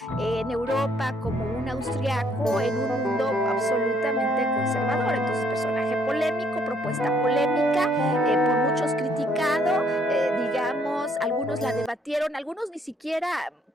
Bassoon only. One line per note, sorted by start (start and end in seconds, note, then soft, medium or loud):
2.16 2.29 B3 soft
2.44 2.54 A3 medium
2.52 2.60 G3 medium
2.59 2.88 A3 medium
2.89 2.96 B3 medium
3.04 3.18 G3 medium
3.18 3.25 A3 medium
3.31 3.59 G3 medium
3.60 4.19 A3 medium
4.17 4.74 C4 medium
4.74 5.30 B3 medium
5.32 6.70 A3 medium
7.00 7.52 B3 medium
7.57 8.01 D4 medium
8.00 8.11 C4 medium
8.12 8.67 B3 medium
8.67 9.25 A3 medium
9.27 10.98 G#3 medium
11.31 11.37 B3 medium
11.48 11.54 G#3 soft
11.60 11.86 A3 medium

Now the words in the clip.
en Europa como un austriaco en un mundo absolutamente conservador. Entonces, personaje polémico, propuesta polémica, eh, por muchos criticado, eh, digamos, algunos la debatieron, algunos ni siquiera